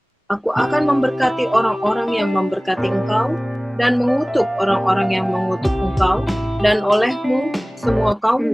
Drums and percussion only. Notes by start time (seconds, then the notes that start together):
5.65 kick, closed hi-hat
5.97 kick, closed hi-hat
6.28 snare, closed hi-hat
6.92 closed hi-hat
7.54 snare, closed hi-hat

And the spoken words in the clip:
Aku akan memberkati orang-orang yang memberkati engkau dan mengutuk orang-orang yang mengutuk engkau dan olehmu semua kaum hmm.